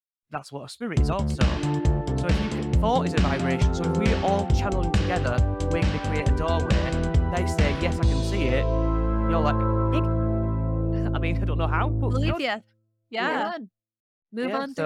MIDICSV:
0, 0, Header, 1, 4, 480
1, 0, Start_track
1, 0, Key_signature, 0, "minor"
1, 0, Tempo, 441176
1, 1055, Time_signature, 4, 2, 24, 8
1, 15235, End_track
2, 0, Start_track
2, 0, Title_t, "Analog synth pad"
2, 0, Program_c, 0, 89
2, 1056, Note_on_c, 0, 65, 72
2, 1057, Note_on_c, 0, 50, 82
2, 1057, Note_on_c, 0, 62, 75
2, 1057, Note_on_c, 0, 69, 74
2, 1057, Note_on_c, 0, 81, 90
2, 2956, Note_off_c, 0, 65, 0
2, 2957, Note_off_c, 0, 50, 0
2, 2957, Note_off_c, 0, 62, 0
2, 2957, Note_off_c, 0, 69, 0
2, 2957, Note_off_c, 0, 81, 0
2, 2974, Note_on_c, 0, 53, 80
2, 2974, Note_on_c, 0, 60, 74
2, 2974, Note_on_c, 0, 67, 75
2, 2974, Note_on_c, 0, 69, 76
2, 2976, Note_on_c, 0, 77, 90
2, 4875, Note_off_c, 0, 60, 0
2, 4875, Note_off_c, 0, 69, 0
2, 4876, Note_off_c, 0, 53, 0
2, 4876, Note_off_c, 0, 77, 0
2, 4898, Note_on_c, 0, 62, 81
2, 4898, Note_on_c, 0, 71, 90
2, 6797, Note_off_c, 0, 62, 0
2, 6814, Note_on_c, 0, 52, 83
2, 6814, Note_on_c, 0, 64, 78
2, 6815, Note_on_c, 0, 83, 90
2, 8691, Note_off_c, 0, 67, 0
2, 8698, Note_off_c, 0, 71, 0
2, 8715, Note_off_c, 0, 64, 0
2, 8716, Note_off_c, 0, 52, 0
2, 8716, Note_off_c, 0, 83, 0
2, 8735, Note_on_c, 0, 72, 75
2, 8735, Note_on_c, 0, 76, 90
2, 8736, Note_on_c, 0, 45, 83
2, 8736, Note_on_c, 0, 57, 78
2, 8736, Note_on_c, 0, 64, 74
2, 13402, Note_off_c, 0, 72, 0
2, 13402, Note_off_c, 0, 76, 0
2, 13403, Note_off_c, 0, 45, 0
2, 13403, Note_off_c, 0, 57, 0
2, 13403, Note_off_c, 0, 64, 0
2, 15235, End_track
3, 0, Start_track
3, 0, Title_t, "Analog synth bass"
3, 0, Program_c, 1, 38
3, 1056, Note_on_c, 1, 38, 100
3, 1224, Note_off_c, 1, 38, 0
3, 1296, Note_on_c, 1, 38, 93
3, 1464, Note_off_c, 1, 38, 0
3, 1535, Note_on_c, 1, 38, 97
3, 1703, Note_off_c, 1, 38, 0
3, 1776, Note_on_c, 1, 38, 99
3, 1944, Note_off_c, 1, 38, 0
3, 2013, Note_on_c, 1, 38, 99
3, 2182, Note_off_c, 1, 38, 0
3, 2255, Note_on_c, 1, 36, 94
3, 2423, Note_off_c, 1, 36, 0
3, 2494, Note_on_c, 1, 38, 97
3, 2662, Note_off_c, 1, 38, 0
3, 2736, Note_on_c, 1, 38, 101
3, 2975, Note_on_c, 1, 41, 106
3, 2992, Note_off_c, 1, 38, 0
3, 3143, Note_off_c, 1, 41, 0
3, 3216, Note_on_c, 1, 41, 95
3, 3384, Note_off_c, 1, 41, 0
3, 3455, Note_on_c, 1, 41, 102
3, 3623, Note_off_c, 1, 41, 0
3, 3696, Note_on_c, 1, 41, 96
3, 3864, Note_off_c, 1, 41, 0
3, 3932, Note_on_c, 1, 41, 100
3, 4101, Note_off_c, 1, 41, 0
3, 4175, Note_on_c, 1, 40, 97
3, 4343, Note_off_c, 1, 40, 0
3, 4413, Note_on_c, 1, 41, 98
3, 4582, Note_off_c, 1, 41, 0
3, 4655, Note_on_c, 1, 41, 99
3, 4823, Note_off_c, 1, 41, 0
3, 4895, Note_on_c, 1, 31, 103
3, 5063, Note_off_c, 1, 31, 0
3, 5135, Note_on_c, 1, 31, 98
3, 5303, Note_off_c, 1, 31, 0
3, 5375, Note_on_c, 1, 31, 104
3, 5543, Note_off_c, 1, 31, 0
3, 5615, Note_on_c, 1, 31, 97
3, 5783, Note_off_c, 1, 31, 0
3, 5853, Note_on_c, 1, 31, 102
3, 6022, Note_off_c, 1, 31, 0
3, 6094, Note_on_c, 1, 29, 95
3, 6263, Note_off_c, 1, 29, 0
3, 6334, Note_on_c, 1, 31, 107
3, 6502, Note_off_c, 1, 31, 0
3, 6574, Note_on_c, 1, 31, 102
3, 6742, Note_off_c, 1, 31, 0
3, 6815, Note_on_c, 1, 28, 107
3, 6983, Note_off_c, 1, 28, 0
3, 7054, Note_on_c, 1, 28, 106
3, 7222, Note_off_c, 1, 28, 0
3, 7295, Note_on_c, 1, 28, 101
3, 7463, Note_off_c, 1, 28, 0
3, 7534, Note_on_c, 1, 28, 108
3, 7702, Note_off_c, 1, 28, 0
3, 7773, Note_on_c, 1, 28, 103
3, 7942, Note_off_c, 1, 28, 0
3, 8015, Note_on_c, 1, 28, 93
3, 8183, Note_off_c, 1, 28, 0
3, 8253, Note_on_c, 1, 28, 103
3, 8422, Note_off_c, 1, 28, 0
3, 8496, Note_on_c, 1, 28, 95
3, 8663, Note_off_c, 1, 28, 0
3, 8735, Note_on_c, 1, 33, 100
3, 13402, Note_off_c, 1, 33, 0
3, 15235, End_track
4, 0, Start_track
4, 0, Title_t, "Drums"
4, 1056, Note_on_c, 9, 36, 108
4, 1056, Note_on_c, 9, 42, 73
4, 1165, Note_off_c, 9, 36, 0
4, 1165, Note_off_c, 9, 42, 0
4, 1294, Note_on_c, 9, 42, 72
4, 1403, Note_off_c, 9, 42, 0
4, 1417, Note_on_c, 9, 42, 53
4, 1526, Note_off_c, 9, 42, 0
4, 1535, Note_on_c, 9, 38, 110
4, 1535, Note_on_c, 9, 42, 72
4, 1536, Note_on_c, 9, 36, 106
4, 1644, Note_off_c, 9, 36, 0
4, 1644, Note_off_c, 9, 38, 0
4, 1644, Note_off_c, 9, 42, 0
4, 1775, Note_on_c, 9, 42, 83
4, 1884, Note_off_c, 9, 42, 0
4, 1894, Note_on_c, 9, 42, 56
4, 2003, Note_off_c, 9, 42, 0
4, 2013, Note_on_c, 9, 36, 111
4, 2016, Note_on_c, 9, 42, 79
4, 2122, Note_off_c, 9, 36, 0
4, 2125, Note_off_c, 9, 42, 0
4, 2257, Note_on_c, 9, 42, 79
4, 2365, Note_off_c, 9, 42, 0
4, 2375, Note_on_c, 9, 42, 55
4, 2484, Note_off_c, 9, 42, 0
4, 2493, Note_on_c, 9, 42, 65
4, 2494, Note_on_c, 9, 36, 103
4, 2496, Note_on_c, 9, 38, 108
4, 2602, Note_off_c, 9, 42, 0
4, 2603, Note_off_c, 9, 36, 0
4, 2605, Note_off_c, 9, 38, 0
4, 2736, Note_on_c, 9, 42, 69
4, 2845, Note_off_c, 9, 42, 0
4, 2857, Note_on_c, 9, 42, 59
4, 2965, Note_off_c, 9, 42, 0
4, 2975, Note_on_c, 9, 36, 111
4, 2975, Note_on_c, 9, 42, 74
4, 3084, Note_off_c, 9, 36, 0
4, 3084, Note_off_c, 9, 42, 0
4, 3214, Note_on_c, 9, 42, 72
4, 3323, Note_off_c, 9, 42, 0
4, 3338, Note_on_c, 9, 42, 54
4, 3446, Note_off_c, 9, 42, 0
4, 3454, Note_on_c, 9, 38, 111
4, 3455, Note_on_c, 9, 36, 109
4, 3455, Note_on_c, 9, 42, 75
4, 3563, Note_off_c, 9, 38, 0
4, 3563, Note_off_c, 9, 42, 0
4, 3564, Note_off_c, 9, 36, 0
4, 3694, Note_on_c, 9, 42, 86
4, 3803, Note_off_c, 9, 42, 0
4, 3813, Note_on_c, 9, 42, 56
4, 3922, Note_off_c, 9, 42, 0
4, 3933, Note_on_c, 9, 36, 112
4, 3935, Note_on_c, 9, 42, 78
4, 4041, Note_off_c, 9, 36, 0
4, 4044, Note_off_c, 9, 42, 0
4, 4176, Note_on_c, 9, 42, 81
4, 4285, Note_off_c, 9, 42, 0
4, 4295, Note_on_c, 9, 42, 58
4, 4403, Note_off_c, 9, 42, 0
4, 4412, Note_on_c, 9, 42, 63
4, 4413, Note_on_c, 9, 36, 104
4, 4415, Note_on_c, 9, 38, 113
4, 4521, Note_off_c, 9, 42, 0
4, 4522, Note_off_c, 9, 36, 0
4, 4524, Note_off_c, 9, 38, 0
4, 4657, Note_on_c, 9, 42, 72
4, 4765, Note_off_c, 9, 42, 0
4, 4776, Note_on_c, 9, 42, 55
4, 4885, Note_off_c, 9, 42, 0
4, 4895, Note_on_c, 9, 36, 105
4, 4895, Note_on_c, 9, 42, 73
4, 5004, Note_off_c, 9, 36, 0
4, 5004, Note_off_c, 9, 42, 0
4, 5134, Note_on_c, 9, 42, 71
4, 5243, Note_off_c, 9, 42, 0
4, 5259, Note_on_c, 9, 42, 54
4, 5367, Note_off_c, 9, 42, 0
4, 5375, Note_on_c, 9, 36, 113
4, 5375, Note_on_c, 9, 38, 111
4, 5375, Note_on_c, 9, 42, 74
4, 5484, Note_off_c, 9, 36, 0
4, 5484, Note_off_c, 9, 38, 0
4, 5484, Note_off_c, 9, 42, 0
4, 5615, Note_on_c, 9, 42, 86
4, 5724, Note_off_c, 9, 42, 0
4, 5735, Note_on_c, 9, 42, 57
4, 5843, Note_off_c, 9, 42, 0
4, 5853, Note_on_c, 9, 36, 117
4, 5857, Note_on_c, 9, 42, 80
4, 5962, Note_off_c, 9, 36, 0
4, 5966, Note_off_c, 9, 42, 0
4, 6097, Note_on_c, 9, 42, 80
4, 6206, Note_off_c, 9, 42, 0
4, 6216, Note_on_c, 9, 42, 59
4, 6325, Note_off_c, 9, 42, 0
4, 6333, Note_on_c, 9, 42, 63
4, 6334, Note_on_c, 9, 36, 107
4, 6337, Note_on_c, 9, 38, 115
4, 6442, Note_off_c, 9, 42, 0
4, 6443, Note_off_c, 9, 36, 0
4, 6445, Note_off_c, 9, 38, 0
4, 6576, Note_on_c, 9, 42, 70
4, 6685, Note_off_c, 9, 42, 0
4, 6697, Note_on_c, 9, 42, 58
4, 6805, Note_off_c, 9, 42, 0
4, 6814, Note_on_c, 9, 42, 75
4, 6815, Note_on_c, 9, 36, 111
4, 6923, Note_off_c, 9, 42, 0
4, 6924, Note_off_c, 9, 36, 0
4, 7053, Note_on_c, 9, 42, 71
4, 7162, Note_off_c, 9, 42, 0
4, 7177, Note_on_c, 9, 42, 54
4, 7286, Note_off_c, 9, 42, 0
4, 7294, Note_on_c, 9, 38, 109
4, 7295, Note_on_c, 9, 36, 115
4, 7295, Note_on_c, 9, 42, 72
4, 7403, Note_off_c, 9, 38, 0
4, 7403, Note_off_c, 9, 42, 0
4, 7404, Note_off_c, 9, 36, 0
4, 7535, Note_on_c, 9, 42, 87
4, 7643, Note_off_c, 9, 42, 0
4, 7654, Note_on_c, 9, 42, 57
4, 7763, Note_off_c, 9, 42, 0
4, 7773, Note_on_c, 9, 36, 116
4, 7776, Note_on_c, 9, 42, 84
4, 7882, Note_off_c, 9, 36, 0
4, 7885, Note_off_c, 9, 42, 0
4, 8017, Note_on_c, 9, 42, 82
4, 8126, Note_off_c, 9, 42, 0
4, 8136, Note_on_c, 9, 42, 57
4, 8245, Note_off_c, 9, 42, 0
4, 8253, Note_on_c, 9, 42, 63
4, 8254, Note_on_c, 9, 36, 106
4, 8256, Note_on_c, 9, 38, 111
4, 8361, Note_off_c, 9, 42, 0
4, 8362, Note_off_c, 9, 36, 0
4, 8364, Note_off_c, 9, 38, 0
4, 8497, Note_on_c, 9, 42, 73
4, 8606, Note_off_c, 9, 42, 0
4, 8617, Note_on_c, 9, 42, 57
4, 8726, Note_off_c, 9, 42, 0
4, 8734, Note_on_c, 9, 49, 84
4, 8735, Note_on_c, 9, 36, 106
4, 8843, Note_off_c, 9, 49, 0
4, 8844, Note_off_c, 9, 36, 0
4, 15235, End_track
0, 0, End_of_file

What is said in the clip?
that's what a spirit is also. So if you could, thought is a vibration. So if we're all channeling together, we're going to create a doorway. They say, yes, I can see it. You're like, good. I mean, I don't know how, but Believe ya. Yeah. Move Yeah, on through.